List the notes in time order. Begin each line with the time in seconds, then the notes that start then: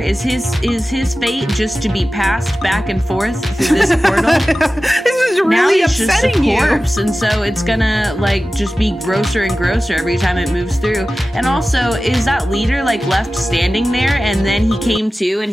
Already playing: F4 A#4 F5 A#5
0.06 A#1 A#2, kick, high conga
0.20 A#2
0.30 A#2, open hi-hat, high conga
0.44 F2 A#2
0.54 C3, kick, clap
0.68 A#3, high conga, high woodblock
0.78 A#1, kick, open hi-hat
0.92 high conga
1.02 F3, kick
1.16 A#1, high conga
1.27 open hi-hat, high woodblock
1.40 C#3, clap, high conga
1.51 C3, kick, clap
1.65 A#1
1.75 A#2, open hi-hat, high conga
1.89 A#2
1.99 A#1 A#2, kick, high conga
2.24 A#1, open hi-hat, high conga
2.37 F2 A#2
2.48 C#3, kick, clap
2.61 A#1, high conga, high woodblock
2.72 A#1 F3, kick, open hi-hat
2.86 A#2, high conga
2.96 A#2, kick
3.10 A#1 A#2, high conga
3.20 A#1, open hi-hat, high woodblock
3.34 A#2, high conga
3.45 A#2, kick, clap
3.58 A#1 A#2
3.69 F3, open hi-hat, high conga
3.83 G#2
3.93 A#1 A#2, kick, high conga
4.07 A#2
4.17 A#2, open hi-hat, high conga
4.31 F2 A#2
4.41 C3, kick, clap
4.55 A#3, high conga, high woodblock
4.66 A#1, kick, open hi-hat
4.79 high conga
5.86 A#1 A#2 F4 F5, kick
6.00 high conga
6.11 A#1, open hi-hat
6.15 A#4
6.24 F2 A#2
6.35 C#3, kick, clap, high conga
6.49 A#1
6.59 A#1 F3, kick, open hi-hat
6.73 A#2 A#5, high conga
6.83 A#2, kick
6.97 A#1 A#2, high woodblock
7.08 A#1, open hi-hat, high conga
7.21 A#2, high woodblock
7.32 A#2, kick, clap
7.45 A#1 A#2, high conga
7.56 F3, open hi-hat
7.70 G#2
7.80 A#1 A#2, kick, high conga
7.94 A#2
8.04 A#2, open hi-hat
8.18 F2 A#2, high conga
8.28 C3, kick, clap
8.42 A#3
8.53 A#1, kick, open hi-hat, high conga
8.66 high woodblock
8.77 F3, kick
8.90 A#1, high conga
9.01 open hi-hat
9.15 C#3, clap
9.25 C3, kick, clap, high conga, high woodblock
9.39 A#1
9.49 A#2, open hi-hat, high woodblock
9.63 A#2, high conga
9.74 A#1 A#2, kick
9.98 A#1, open hi-hat, high conga
10.12 F2 A#2
10.22 C#3, kick, clap
10.36 A#1, high conga
10.46 A#1 F3, kick, open hi-hat
10.60 A#2 G#5
10.70 A#2, kick, high conga
10.84 A#1 A#2, high woodblock
10.95 A#1, open hi-hat
11.08 A#2, high conga, high woodblock
11.19 A#2, kick, clap
11.33 A#1 A#2
11.43 F3, open hi-hat, high conga
11.57 G#2
11.67 A#1 A#2, kick
11.81 A#2, high conga
11.91 A#2, open hi-hat
12.05 F2 A#2
12.15 C3, kick, clap, high conga
12.29 A#3
12.40 A#1, kick, open hi-hat
12.54 high conga, high woodblock
12.64 F3, kick
12.78 A#1
12.88 open hi-hat, high conga
13.02 C#3, clap
13.12 C3, kick, clap, high woodblock
13.26 A#1, high conga
13.37 A#2, open hi-hat, high woodblock
13.50 A#2
13.61 A#1 A#2 C5, kick
13.74 high conga
13.85 A#1, open hi-hat
13.99 F2 A#2
14.09 C#3, kick, clap, high conga
14.23 A#1
14.33 A#1 F3, kick, open hi-hat
14.47 A#2 A#5, high conga
14.58 A#2, kick
14.71 A#1 A#2, high woodblock
14.82 A#1, open hi-hat, high conga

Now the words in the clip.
Is his is his fate just to be passed back and forth through this portal? This is now really he's just a upsetting you. corpse, and so it's gonna like just be grosser and grosser every time it moves through. And also, is that leader like left standing there, and then he came to, and